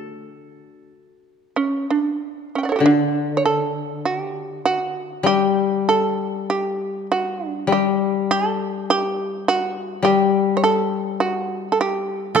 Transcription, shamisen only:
Already playing: D5
1.56 C#4
1.90 D4
2.55 C#4 G5
2.63 D5 F#5
2.69 A4 C#5
2.76 F#4 G4
2.86 D4
3.37 C#5
3.46 A4
4.05 F#4
4.18 G4
4.65 F#4
5.26 G4
5.89 A4
6.50 G4
7.12 F#4
7.49 D4
7.72 G4
8.31 A4
8.90 G4
9.48 F#4
10.05 G4
10.57 C#5
10.64 A4
11.20 F#4
11.72 A4
11.81 G4
12.36 A4

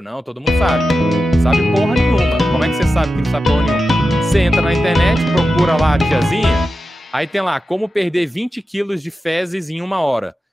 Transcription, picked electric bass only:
0.48 E2
0.90 E2
1.01 G#2
1.33 E2
1.65 G#2
1.97 B1
2.40 B1
2.51 D#2
2.83 B1
3.15 B1
3.47 A1
3.89 A1
4.00 C#2
4.32 A1
4.63 C#2
4.96 E1
5.37 E1
5.47 G#1
5.80 E1
6.12 G#1
6.44 E2

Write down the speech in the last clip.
Não, todo mundo sabe. Sabe porra nenhuma. Como é que você sabe que não sabe porra nenhuma? Você entra na internet, procura lá a tiazinha, aí tem lá como perder 20 quilos de fezes em uma hora.